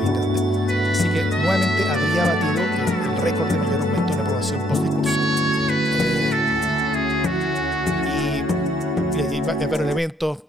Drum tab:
SH |xxxxxxxxxxxxxxxx|xxxxxxxxxxxxxxxx|xxxxxxxxxxxxxxxx|xxxxxxxxxxxxxxxx|
CG |------O-------O-|--O---O--O------|------O-------O-|--O---O--O------|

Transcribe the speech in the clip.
bien grande. Así que nuevamente habría batido el, récord de mayor aumento en aprobación post-discurso. Eh, y y, hay varios elementos.